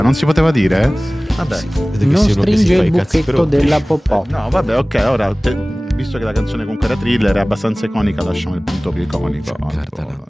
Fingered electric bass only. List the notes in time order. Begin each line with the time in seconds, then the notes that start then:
Already playing: E1
0.62 A1
0.84 B1
1.30 A1
1.55 A1
1.76 G1
2.23 A1
2.68 B1
3.14 A1
3.60 D2
4.30 G1
4.52 A1
4.98 G1
5.23 G1
5.45 F1
5.91 G1
6.37 A1
6.82 G1
7.29 A1
7.99 D2
8.21 E2
8.67 D2
8.92 D2
9.13 C2
9.59 D2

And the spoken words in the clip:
Non si poteva dire? Vabbè. Sì, Non stringe il propri. della popò. No, vabbè, ok. Ora, te- visto che la canzone comunque era thriller, è abbastanza iconica, lasciamo il punto più iconico. Cioè, Un po', cartala.